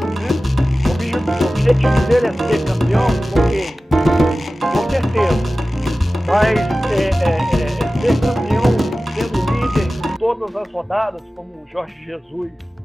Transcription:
Already playing: upright bass F2
0.02 grand piano D#3 G3 A3 A4, high bongo, high conga, long guiro
0.16 high bongo, high conga, high timbale
0.29 high bongo, high conga, high timbale, low timbale, short guiro
0.44 upright bass C2, high bongo, high conga, high timbale, short guiro
0.57 high bongo, high conga, low conga, high timbale, long guiro
0.72 high bongo, high conga
0.85 upright bass F2, high bongo, low bongo, high conga, high timbale, low timbale, short guiro
0.99 high conga, high timbale, short guiro
1.13 grand piano D#3 G3 A3, high bongo, high conga, high timbale, long guiro
1.27 grand piano F4 A4 C5 F5, high bongo, high conga
1.41 grand piano D#4 A4 C5 D#5, high bongo, high conga, high timbale, low timbale, short guiro
1.55 upright bass C2, high bongo, high conga, high timbale, short guiro
1.69 high bongo, high conga, high timbale, long guiro
1.83 grand piano D#3 G3 A3 G4 C5 D#5 G5, high bongo, high conga
1.96 upright bass D#2, high bongo, low bongo, high conga, high timbale, low timbale, short guiro
2.11 high conga, high timbale, short guiro
2.23 grand piano F3 G3 C#4, high bongo, high conga, long guiro
2.39 grand piano F4 A#4 C#5 F5, high bongo, high conga, high timbale
2.52 grand piano D#4 G4 A#4 D#5, high bongo, high conga, high timbale, low timbale, short guiro
2.66 upright bass A#1, high bongo, high conga, high timbale, short guiro
2.80 grand piano F3 G3 C#4, high bongo, high conga, low conga, high timbale, long guiro
2.94 grand piano G4 C#5 D#5 G5, high bongo, high conga, low conga
3.08 upright bass A#1, high bongo, low bongo, high conga, high timbale, low timbale, short guiro
3.22 high conga, high timbale, short guiro
3.35 upright bass A#1, grand piano F4 G#4 A#4, low bongo, high conga, high timbale, long guiro
3.91 upright bass F2, grand piano D#4 F4 A4, low bongo, high conga, high timbale, long guiro
4.05 upright bass F2, grand piano D#4 F4 A4, low bongo, high conga, high timbale, long guiro
4.19 upright bass F2, grand piano D#4 F4 A4, low bongo, high conga, high timbale, long guiro
4.47 high bongo, high conga, long guiro
4.61 grand piano D3 G#3 C4 C5 F5 G#5 C6, high bongo, high conga, high timbale
4.75 grand piano A#4 D5 F5 A#5, high bongo, high conga, high timbale, low timbale, short guiro
4.89 upright bass F2, high bongo, high conga, high timbale, short guiro
5.03 high bongo, high conga, low conga, high timbale, long guiro
5.17 grand piano C5 F5 G#5 C6, high bongo, high conga
5.30 upright bass A#1, high bongo, low bongo, high conga, high timbale, low timbale, short guiro
5.45 high conga, high timbale, short guiro
5.58 high bongo, high conga, high timbale, long guiro
5.72 grand piano D3 G#3 C4, high bongo, high conga
5.86 high bongo, high conga, high timbale, low timbale, short guiro
6.00 upright bass F2, high bongo, high conga, high timbale, short guiro
6.14 high bongo, high conga, high timbale, long guiro
6.28 grand piano G#4, high bongo, high conga
6.42 upright bass A#1, grand piano C5, high bongo, low bongo, high conga, high timbale, low timbale, short guiro
6.56 grand piano F5, high conga, high timbale, short guiro
6.69 grand piano D3 G#3 C4 G5, high bongo, high conga, long guiro
6.83 grand piano C5, high bongo, high conga, high timbale
6.98 high bongo, high conga, high timbale, low timbale, short guiro
7.11 upright bass F2, grand piano F5, high bongo, high conga, high timbale, short guiro
7.25 grand piano G#5, high bongo, high conga, low conga, high timbale, long guiro
7.39 grand piano A#5, high bongo, high conga, low conga
7.52 upright bass A#1, high bongo, low bongo, high conga, high timbale, low timbale, short guiro
7.67 high conga, high timbale, short guiro
7.81 grand piano F5, high bongo, high conga, high timbale, long guiro
7.95 grand piano D3 G#3 C4, high bongo, high conga
8.08 high bongo, low conga, high timbale, short guiro
8.22 upright bass F2, grand piano F5, high bongo, low conga, high timbale, short guiro
8.36 grand piano G#5, high bongo, low timbale, long guiro
8.50 grand piano A#5, high bongo, low conga, low timbale
8.63 upright bass D#2, high bongo, low bongo, low conga, low timbale, short guiro
8.78 low conga, low timbale, short guiro
8.92 grand piano F5, high bongo, high conga, long guiro
9.07 high bongo, high conga, high timbale
9.20 high bongo, high conga, high timbale, low timbale, short guiro
9.34 upright bass A#1, grand piano F3 G3 C#4 A#5, high bongo, high conga, high timbale, short guiro
9.48 grand piano C#6, high bongo, high conga, low conga, high timbale, long guiro
9.62 grand piano D#6, high bongo, high conga, low conga
9.75 upright bass D#2, high bongo, low bongo, high conga, high timbale, low timbale, short guiro
9.90 high conga, high timbale, short guiro
10.01 grand piano G3 A5, high bongo, high conga, high timbale, long guiro
10.05 grand piano F3 C#4 A#5

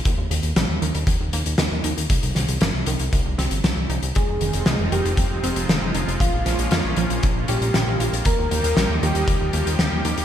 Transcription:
0.05 analog synth bass D#2, kick, closed hi-hat
0.18 analog synth bass D#2
0.31 analog synth bass D#2, synth arpeggio sound D#3, closed hi-hat
0.43 analog synth bass D#2, closed hi-hat
0.56 analog synth bass A#1, synth arpeggio sound G3, snare, closed hi-hat
0.69 analog synth bass D#2
0.82 analog synth bass D#2, synth arpeggio sound D#3, closed hi-hat
0.95 analog synth bass D#2, closed hi-hat
1.07 analog synth bass D#2, kick, closed hi-hat
1.21 analog synth bass D#2
1.33 analog synth bass D#2, synth arpeggio sound A#3, closed hi-hat
1.46 analog synth bass D#2, closed hi-hat
1.58 analog synth bass D#2, synth arpeggio sound D#3, snare, closed hi-hat
1.72 analog synth bass D#2
1.84 analog synth bass D#2, synth arpeggio sound D#4, closed hi-hat
1.97 analog synth bass D#2, closed hi-hat
2.10 analog synth bass C2, kick, closed hi-hat
2.23 analog synth bass C2, closed hi-hat
2.35 analog synth bass C2, synth arpeggio sound D#3, snare, closed hi-hat
2.48 analog synth bass C2, closed hi-hat
2.61 analog synth bass G1, synth arpeggio sound A#3, snare, closed hi-hat
2.74 analog synth bass C2
2.86 analog synth bass C2, synth arpeggio sound D#3, closed hi-hat
2.99 analog synth bass C2, closed hi-hat
3.13 analog synth bass C2, kick, closed hi-hat
3.26 analog synth bass C2
3.38 analog synth bass C2, synth arpeggio sound C4, snare, closed hi-hat
3.51 analog synth bass G1, closed hi-hat
3.64 analog synth bass C2, synth arpeggio sound D#3, snare, closed hi-hat
3.77 analog synth bass C2
3.90 analog synth bass C2, synth arpeggio sound D#4, closed hi-hat
4.02 analog synth bass C2, closed hi-hat
4.15 analog synth bass F1, analog synth pad F3 G#3 C4 D#4 F4, analog synth lead G#4, kick, closed hi-hat
4.28 analog synth bass F1
4.41 analog synth bass F1, synth arpeggio sound D#3, closed hi-hat
4.53 analog synth bass F1, closed hi-hat
4.66 analog synth bass C2, synth arpeggio sound G#3, snare, closed hi-hat
4.79 analog synth bass F1
4.92 analog synth bass F1, synth arpeggio sound D#3, analog synth lead G4, closed hi-hat
5.05 analog synth bass F1, closed hi-hat
5.17 analog synth bass F1, kick, closed hi-hat
5.31 analog synth bass F1
5.44 analog synth bass F1, synth arpeggio sound C4, closed hi-hat
5.56 analog synth bass F1, closed hi-hat
5.69 analog synth bass F1, synth arpeggio sound D#3, snare, closed hi-hat
5.82 analog synth bass F1
5.95 analog synth bass F1, synth arpeggio sound D#4, closed hi-hat
6.08 analog synth bass F1, closed hi-hat
6.20 analog synth bass A#1, analog synth pad A#3 C#4, analog synth lead F4, kick, closed hi-hat
6.33 analog synth bass A#1
6.46 analog synth bass A#1, synth arpeggio sound F3, snare, closed hi-hat
6.59 analog synth bass A#1, closed hi-hat
6.71 analog synth bass F2, synth arpeggio sound A#3, snare, closed hi-hat
6.84 analog synth bass A#1
6.96 analog synth bass A#1, synth arpeggio sound F3, closed hi-hat
7.10 analog synth bass A#1, closed hi-hat
7.23 analog synth bass A#1, kick, closed hi-hat
7.36 analog synth bass A#1
7.48 analog synth bass A#1, synth arpeggio sound C#4, analog synth lead G4, closed hi-hat
7.61 analog synth bass A#1, closed hi-hat
7.74 analog synth bass A#1, synth arpeggio sound F3, snare, closed hi-hat
7.87 analog synth bass A#1
8.00 analog synth bass A#1, synth arpeggio sound F4, closed hi-hat
8.13 analog synth bass A#1, closed hi-hat
8.25 analog synth bass D#2, analog synth pad F3 G3 D#4 G4, analog synth lead A#4, kick, closed hi-hat
8.38 analog synth bass D#2
8.51 analog synth bass D#2, synth arpeggio sound D#3, closed hi-hat
8.64 analog synth bass D#2, closed hi-hat
8.77 analog synth bass A#1, synth arpeggio sound G3, snare, closed hi-hat
8.89 analog synth bass D#2
9.02 analog synth bass D#2, synth arpeggio sound D#3, analog synth lead G4, closed hi-hat
9.15 analog synth bass D#2, closed hi-hat
9.27 analog synth bass D#2, kick, closed hi-hat
9.41 analog synth bass D#2
9.53 analog synth bass D#2, synth arpeggio sound A#3, closed hi-hat
9.66 analog synth bass D#2, closed hi-hat
9.79 analog synth bass D#2, synth arpeggio sound D#3, snare, closed hi-hat
9.92 analog synth bass D#2
10.05 analog synth bass D#2, synth arpeggio sound D#4, closed hi-hat
10.17 analog synth bass D#2, closed hi-hat

